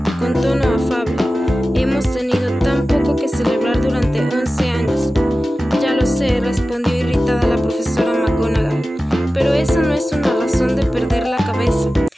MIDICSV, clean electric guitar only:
0, 0, Header, 1, 3, 480
1, 0, Start_track
1, 0, Tempo, 566038
1, 535, Time_signature, 4, 2, 24, 8
1, 10246, End_track
2, 0, Start_track
2, 0, Title_t, "Clean electric guitar"
2, 0, Program_c, 0, 27
2, 179, Note_on_c, 0, 72, 75
2, 183, Note_on_c, 0, 69, 74
2, 186, Note_on_c, 0, 65, 67
2, 189, Note_on_c, 0, 60, 68
2, 282, Note_off_c, 0, 60, 0
2, 285, Note_off_c, 0, 65, 0
2, 288, Note_off_c, 0, 69, 0
2, 289, Note_off_c, 0, 72, 0
2, 530, Note_on_c, 0, 60, 74
2, 535, Note_on_c, 0, 65, 77
2, 538, Note_on_c, 0, 69, 79
2, 541, Note_on_c, 0, 72, 101
2, 649, Note_off_c, 0, 72, 0
2, 653, Note_off_c, 0, 69, 0
2, 657, Note_off_c, 0, 65, 0
2, 669, Note_off_c, 0, 60, 0
2, 899, Note_on_c, 0, 72, 60
2, 903, Note_on_c, 0, 69, 60
2, 908, Note_on_c, 0, 65, 54
2, 910, Note_on_c, 0, 60, 56
2, 997, Note_off_c, 0, 72, 0
2, 999, Note_off_c, 0, 69, 0
2, 1001, Note_off_c, 0, 65, 0
2, 1002, Note_off_c, 0, 60, 0
2, 1139, Note_on_c, 0, 72, 86
2, 1144, Note_on_c, 0, 69, 79
2, 1147, Note_on_c, 0, 65, 75
2, 1150, Note_on_c, 0, 60, 73
2, 1242, Note_off_c, 0, 60, 0
2, 1246, Note_off_c, 0, 65, 0
2, 1251, Note_off_c, 0, 69, 0
2, 1252, Note_on_c, 0, 60, 64
2, 1254, Note_off_c, 0, 72, 0
2, 1256, Note_on_c, 0, 65, 58
2, 1261, Note_on_c, 0, 69, 64
2, 1264, Note_on_c, 0, 72, 73
2, 1362, Note_off_c, 0, 60, 0
2, 1364, Note_off_c, 0, 65, 0
2, 1366, Note_off_c, 0, 69, 0
2, 1367, Note_off_c, 0, 72, 0
2, 1619, Note_on_c, 0, 72, 72
2, 1623, Note_on_c, 0, 69, 81
2, 1627, Note_on_c, 0, 65, 61
2, 1630, Note_on_c, 0, 60, 65
2, 1720, Note_off_c, 0, 60, 0
2, 1724, Note_off_c, 0, 65, 0
2, 1728, Note_off_c, 0, 69, 0
2, 1731, Note_off_c, 0, 72, 0
2, 1731, Note_on_c, 0, 60, 62
2, 1734, Note_on_c, 0, 65, 64
2, 1738, Note_on_c, 0, 69, 64
2, 1741, Note_on_c, 0, 72, 67
2, 1841, Note_off_c, 0, 60, 0
2, 1843, Note_off_c, 0, 65, 0
2, 1845, Note_off_c, 0, 69, 0
2, 1846, Note_off_c, 0, 72, 0
2, 2098, Note_on_c, 0, 72, 86
2, 2102, Note_on_c, 0, 69, 88
2, 2106, Note_on_c, 0, 65, 83
2, 2109, Note_on_c, 0, 60, 74
2, 2201, Note_off_c, 0, 60, 0
2, 2204, Note_off_c, 0, 65, 0
2, 2207, Note_off_c, 0, 69, 0
2, 2208, Note_off_c, 0, 72, 0
2, 2450, Note_on_c, 0, 59, 97
2, 2454, Note_on_c, 0, 64, 98
2, 2458, Note_on_c, 0, 67, 97
2, 2460, Note_on_c, 0, 71, 110
2, 2567, Note_off_c, 0, 71, 0
2, 2571, Note_off_c, 0, 67, 0
2, 2575, Note_off_c, 0, 64, 0
2, 2589, Note_off_c, 0, 59, 0
2, 2816, Note_on_c, 0, 71, 67
2, 2820, Note_on_c, 0, 67, 64
2, 2824, Note_on_c, 0, 64, 57
2, 2827, Note_on_c, 0, 59, 47
2, 2915, Note_off_c, 0, 71, 0
2, 2917, Note_off_c, 0, 67, 0
2, 2919, Note_off_c, 0, 64, 0
2, 2920, Note_off_c, 0, 59, 0
2, 3057, Note_on_c, 0, 71, 75
2, 3062, Note_on_c, 0, 67, 81
2, 3066, Note_on_c, 0, 64, 71
2, 3068, Note_on_c, 0, 59, 73
2, 3160, Note_off_c, 0, 59, 0
2, 3164, Note_off_c, 0, 64, 0
2, 3168, Note_off_c, 0, 67, 0
2, 3171, Note_off_c, 0, 71, 0
2, 3171, Note_on_c, 0, 59, 58
2, 3175, Note_on_c, 0, 64, 66
2, 3178, Note_on_c, 0, 67, 61
2, 3181, Note_on_c, 0, 71, 62
2, 3281, Note_off_c, 0, 59, 0
2, 3283, Note_off_c, 0, 64, 0
2, 3285, Note_off_c, 0, 67, 0
2, 3286, Note_off_c, 0, 71, 0
2, 3539, Note_on_c, 0, 71, 87
2, 3543, Note_on_c, 0, 67, 76
2, 3547, Note_on_c, 0, 64, 81
2, 3549, Note_on_c, 0, 59, 73
2, 3642, Note_off_c, 0, 59, 0
2, 3646, Note_off_c, 0, 64, 0
2, 3650, Note_off_c, 0, 67, 0
2, 3652, Note_on_c, 0, 59, 65
2, 3653, Note_off_c, 0, 71, 0
2, 3656, Note_on_c, 0, 64, 60
2, 3660, Note_on_c, 0, 67, 70
2, 3663, Note_on_c, 0, 71, 70
2, 3762, Note_off_c, 0, 59, 0
2, 3763, Note_off_c, 0, 64, 0
2, 3765, Note_off_c, 0, 67, 0
2, 3767, Note_off_c, 0, 71, 0
2, 4018, Note_on_c, 0, 71, 88
2, 4023, Note_on_c, 0, 67, 81
2, 4026, Note_on_c, 0, 64, 79
2, 4029, Note_on_c, 0, 59, 70
2, 4123, Note_off_c, 0, 59, 0
2, 4127, Note_off_c, 0, 64, 0
2, 4129, Note_off_c, 0, 67, 0
2, 4132, Note_off_c, 0, 71, 0
2, 4372, Note_on_c, 0, 59, 85
2, 4377, Note_on_c, 0, 64, 84
2, 4380, Note_on_c, 0, 67, 90
2, 4382, Note_on_c, 0, 71, 84
2, 4490, Note_off_c, 0, 71, 0
2, 4495, Note_off_c, 0, 67, 0
2, 4498, Note_off_c, 0, 64, 0
2, 4510, Note_off_c, 0, 59, 0
2, 4739, Note_on_c, 0, 71, 64
2, 4743, Note_on_c, 0, 67, 70
2, 4746, Note_on_c, 0, 64, 55
2, 4750, Note_on_c, 0, 59, 53
2, 4836, Note_off_c, 0, 71, 0
2, 4838, Note_off_c, 0, 67, 0
2, 4840, Note_off_c, 0, 64, 0
2, 4842, Note_off_c, 0, 59, 0
2, 4979, Note_on_c, 0, 71, 91
2, 4983, Note_on_c, 0, 67, 78
2, 4987, Note_on_c, 0, 64, 68
2, 4989, Note_on_c, 0, 59, 63
2, 5081, Note_off_c, 0, 59, 0
2, 5085, Note_off_c, 0, 64, 0
2, 5088, Note_off_c, 0, 67, 0
2, 5091, Note_on_c, 0, 59, 64
2, 5092, Note_off_c, 0, 71, 0
2, 5095, Note_on_c, 0, 64, 64
2, 5098, Note_on_c, 0, 67, 68
2, 5102, Note_on_c, 0, 71, 78
2, 5201, Note_off_c, 0, 59, 0
2, 5203, Note_off_c, 0, 64, 0
2, 5205, Note_off_c, 0, 67, 0
2, 5206, Note_off_c, 0, 71, 0
2, 5459, Note_on_c, 0, 71, 84
2, 5462, Note_on_c, 0, 67, 78
2, 5467, Note_on_c, 0, 64, 70
2, 5469, Note_on_c, 0, 59, 62
2, 5561, Note_off_c, 0, 59, 0
2, 5566, Note_off_c, 0, 64, 0
2, 5568, Note_off_c, 0, 67, 0
2, 5571, Note_on_c, 0, 59, 62
2, 5572, Note_off_c, 0, 71, 0
2, 5576, Note_on_c, 0, 64, 64
2, 5579, Note_on_c, 0, 67, 62
2, 5582, Note_on_c, 0, 71, 65
2, 5681, Note_off_c, 0, 59, 0
2, 5683, Note_off_c, 0, 64, 0
2, 5685, Note_off_c, 0, 67, 0
2, 5687, Note_off_c, 0, 71, 0
2, 5939, Note_on_c, 0, 71, 71
2, 5944, Note_on_c, 0, 67, 67
2, 5947, Note_on_c, 0, 64, 69
2, 5950, Note_on_c, 0, 59, 66
2, 6044, Note_off_c, 0, 59, 0
2, 6046, Note_off_c, 0, 64, 0
2, 6049, Note_off_c, 0, 67, 0
2, 6051, Note_off_c, 0, 71, 0
2, 6292, Note_on_c, 0, 60, 77
2, 6297, Note_on_c, 0, 65, 80
2, 6300, Note_on_c, 0, 69, 82
2, 6303, Note_on_c, 0, 72, 84
2, 6411, Note_off_c, 0, 72, 0
2, 6415, Note_off_c, 0, 69, 0
2, 6419, Note_off_c, 0, 65, 0
2, 6430, Note_off_c, 0, 60, 0
2, 6659, Note_on_c, 0, 72, 62
2, 6663, Note_on_c, 0, 69, 57
2, 6667, Note_on_c, 0, 65, 52
2, 6670, Note_on_c, 0, 60, 53
2, 6756, Note_off_c, 0, 72, 0
2, 6758, Note_off_c, 0, 69, 0
2, 6761, Note_off_c, 0, 65, 0
2, 6762, Note_off_c, 0, 60, 0
2, 6899, Note_on_c, 0, 72, 82
2, 6903, Note_on_c, 0, 69, 86
2, 6907, Note_on_c, 0, 65, 69
2, 6910, Note_on_c, 0, 60, 68
2, 7002, Note_off_c, 0, 60, 0
2, 7006, Note_off_c, 0, 65, 0
2, 7010, Note_off_c, 0, 69, 0
2, 7013, Note_off_c, 0, 72, 0
2, 7013, Note_on_c, 0, 60, 61
2, 7016, Note_on_c, 0, 65, 68
2, 7020, Note_on_c, 0, 69, 71
2, 7023, Note_on_c, 0, 72, 74
2, 7122, Note_off_c, 0, 60, 0
2, 7124, Note_off_c, 0, 65, 0
2, 7126, Note_off_c, 0, 69, 0
2, 7127, Note_off_c, 0, 72, 0
2, 7379, Note_on_c, 0, 72, 78
2, 7383, Note_on_c, 0, 69, 77
2, 7386, Note_on_c, 0, 65, 70
2, 7388, Note_on_c, 0, 60, 63
2, 7481, Note_off_c, 0, 60, 0
2, 7486, Note_off_c, 0, 65, 0
2, 7489, Note_off_c, 0, 69, 0
2, 7491, Note_on_c, 0, 60, 58
2, 7492, Note_off_c, 0, 72, 0
2, 7496, Note_on_c, 0, 65, 54
2, 7499, Note_on_c, 0, 69, 65
2, 7502, Note_on_c, 0, 72, 60
2, 7601, Note_off_c, 0, 60, 0
2, 7604, Note_off_c, 0, 65, 0
2, 7605, Note_off_c, 0, 69, 0
2, 7607, Note_off_c, 0, 72, 0
2, 7733, Note_on_c, 0, 60, 81
2, 7737, Note_on_c, 0, 65, 94
2, 7740, Note_on_c, 0, 69, 98
2, 7744, Note_on_c, 0, 72, 98
2, 7851, Note_off_c, 0, 72, 0
2, 7855, Note_off_c, 0, 69, 0
2, 7859, Note_off_c, 0, 65, 0
2, 7871, Note_off_c, 0, 60, 0
2, 8099, Note_on_c, 0, 72, 62
2, 8103, Note_on_c, 0, 69, 55
2, 8107, Note_on_c, 0, 65, 49
2, 8110, Note_on_c, 0, 60, 45
2, 8196, Note_off_c, 0, 72, 0
2, 8198, Note_off_c, 0, 69, 0
2, 8200, Note_off_c, 0, 65, 0
2, 8202, Note_off_c, 0, 60, 0
2, 8212, Note_on_c, 0, 60, 93
2, 8216, Note_on_c, 0, 65, 88
2, 8220, Note_on_c, 0, 69, 92
2, 8224, Note_on_c, 0, 72, 94
2, 8329, Note_off_c, 0, 72, 0
2, 8333, Note_off_c, 0, 69, 0
2, 8337, Note_off_c, 0, 65, 0
2, 8350, Note_off_c, 0, 60, 0
2, 8581, Note_on_c, 0, 72, 64
2, 8585, Note_on_c, 0, 69, 48
2, 8587, Note_on_c, 0, 65, 49
2, 8591, Note_on_c, 0, 60, 50
2, 8677, Note_off_c, 0, 72, 0
2, 8679, Note_off_c, 0, 69, 0
2, 8681, Note_off_c, 0, 65, 0
2, 8682, Note_off_c, 0, 60, 0
2, 8819, Note_on_c, 0, 72, 78
2, 8824, Note_on_c, 0, 69, 80
2, 8826, Note_on_c, 0, 65, 68
2, 8830, Note_on_c, 0, 60, 69
2, 8921, Note_off_c, 0, 60, 0
2, 8926, Note_off_c, 0, 65, 0
2, 8929, Note_off_c, 0, 69, 0
2, 8932, Note_on_c, 0, 60, 69
2, 8933, Note_off_c, 0, 72, 0
2, 8937, Note_on_c, 0, 65, 70
2, 8939, Note_on_c, 0, 69, 79
2, 8943, Note_on_c, 0, 72, 76
2, 9041, Note_off_c, 0, 60, 0
2, 9044, Note_off_c, 0, 65, 0
2, 9045, Note_off_c, 0, 69, 0
2, 9047, Note_off_c, 0, 72, 0
2, 9299, Note_on_c, 0, 72, 80
2, 9304, Note_on_c, 0, 69, 81
2, 9307, Note_on_c, 0, 65, 74
2, 9310, Note_on_c, 0, 60, 63
2, 9401, Note_off_c, 0, 60, 0
2, 9404, Note_off_c, 0, 65, 0
2, 9409, Note_off_c, 0, 69, 0
2, 9411, Note_off_c, 0, 72, 0
2, 9411, Note_on_c, 0, 60, 64
2, 9415, Note_on_c, 0, 65, 72
2, 9419, Note_on_c, 0, 69, 69
2, 9422, Note_on_c, 0, 72, 69
2, 9521, Note_off_c, 0, 60, 0
2, 9523, Note_off_c, 0, 65, 0
2, 9525, Note_off_c, 0, 69, 0
2, 9526, Note_off_c, 0, 72, 0
2, 9780, Note_on_c, 0, 72, 90
2, 9784, Note_on_c, 0, 69, 81
2, 9787, Note_on_c, 0, 65, 79
2, 9790, Note_on_c, 0, 60, 66
2, 9884, Note_off_c, 0, 60, 0
2, 9887, Note_off_c, 0, 65, 0
2, 9888, Note_off_c, 0, 69, 0
2, 9891, Note_off_c, 0, 72, 0
2, 10132, Note_on_c, 0, 55, 89
2, 10137, Note_on_c, 0, 60, 89
2, 10140, Note_on_c, 0, 64, 99
2, 10143, Note_on_c, 0, 71, 93
2, 10246, Note_off_c, 0, 55, 0
2, 10246, Note_off_c, 0, 60, 0
2, 10246, Note_off_c, 0, 64, 0
2, 10246, Note_off_c, 0, 71, 0
2, 10246, End_track
3, 0, Start_track
3, 0, Title_t, "Muted clean electric guitar strokes"
3, 53, Note_on_c, 9, 29, 40
3, 138, Note_off_c, 9, 29, 0
3, 419, Note_on_c, 9, 29, 45
3, 504, Note_off_c, 9, 29, 0
3, 660, Note_on_c, 9, 29, 43
3, 744, Note_off_c, 9, 29, 0
3, 774, Note_on_c, 9, 29, 47
3, 859, Note_off_c, 9, 29, 0
3, 1494, Note_on_c, 9, 29, 39
3, 1578, Note_off_c, 9, 29, 0
3, 1858, Note_on_c, 9, 29, 44
3, 1943, Note_off_c, 9, 29, 0
3, 1972, Note_on_c, 9, 29, 46
3, 2057, Note_off_c, 9, 29, 0
3, 2338, Note_on_c, 9, 29, 50
3, 2422, Note_off_c, 9, 29, 0
3, 2577, Note_on_c, 9, 29, 49
3, 2662, Note_off_c, 9, 29, 0
3, 2690, Note_on_c, 9, 29, 48
3, 2775, Note_off_c, 9, 29, 0
3, 3413, Note_on_c, 9, 29, 43
3, 3498, Note_off_c, 9, 29, 0
3, 3785, Note_on_c, 9, 29, 43
3, 3869, Note_off_c, 9, 29, 0
3, 3891, Note_on_c, 9, 29, 43
3, 3976, Note_off_c, 9, 29, 0
3, 4134, Note_on_c, 9, 29, 44
3, 4218, Note_off_c, 9, 29, 0
3, 4261, Note_on_c, 9, 29, 48
3, 4345, Note_off_c, 9, 29, 0
3, 4500, Note_on_c, 9, 29, 46
3, 4585, Note_off_c, 9, 29, 0
3, 4612, Note_on_c, 9, 29, 42
3, 4697, Note_off_c, 9, 29, 0
3, 5219, Note_on_c, 9, 29, 47
3, 5304, Note_off_c, 9, 29, 0
3, 5332, Note_on_c, 9, 29, 43
3, 5417, Note_off_c, 9, 29, 0
3, 5699, Note_on_c, 9, 29, 52
3, 5784, Note_off_c, 9, 29, 0
3, 5813, Note_on_c, 9, 29, 37
3, 5897, Note_off_c, 9, 29, 0
3, 6180, Note_on_c, 9, 29, 39
3, 6265, Note_off_c, 9, 29, 0
3, 6421, Note_on_c, 9, 29, 57
3, 6506, Note_off_c, 9, 29, 0
3, 6533, Note_on_c, 9, 29, 44
3, 6618, Note_off_c, 9, 29, 0
3, 7140, Note_on_c, 9, 29, 44
3, 7225, Note_off_c, 9, 29, 0
3, 7254, Note_on_c, 9, 29, 48
3, 7339, Note_off_c, 9, 29, 0
3, 7620, Note_on_c, 9, 29, 48
3, 7705, Note_off_c, 9, 29, 0
3, 7861, Note_on_c, 9, 29, 54
3, 7946, Note_off_c, 9, 29, 0
3, 7974, Note_on_c, 9, 29, 47
3, 8059, Note_off_c, 9, 29, 0
3, 8339, Note_on_c, 9, 29, 50
3, 8424, Note_off_c, 9, 29, 0
3, 8453, Note_on_c, 9, 29, 40
3, 8538, Note_off_c, 9, 29, 0
3, 9173, Note_on_c, 9, 29, 37
3, 9258, Note_off_c, 9, 29, 0
3, 9541, Note_on_c, 9, 29, 53
3, 9625, Note_off_c, 9, 29, 0
3, 9653, Note_on_c, 9, 29, 50
3, 9737, Note_off_c, 9, 29, 0
3, 10021, Note_on_c, 9, 29, 53
3, 10106, Note_off_c, 9, 29, 0
3, 10246, End_track
0, 0, End_of_file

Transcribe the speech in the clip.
con tono afable. Hemos tenido tan poco que celebrar durante once años. Ya lo sé, respondió irritada la profesora McGonagall. Pero esa no es una razón de perder la cabeza.